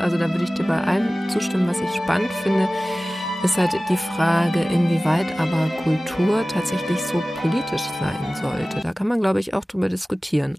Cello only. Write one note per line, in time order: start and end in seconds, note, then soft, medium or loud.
0.00 0.51 G2 soft
0.64 1.57 G2 soft
1.69 2.71 F#2 soft
2.84 3.77 F#2 soft
3.91 4.88 G2 medium
5.01 6.01 E2 soft
6.15 7.28 D2 soft
7.43 8.49 D2 soft
8.62 8.82 G2 soft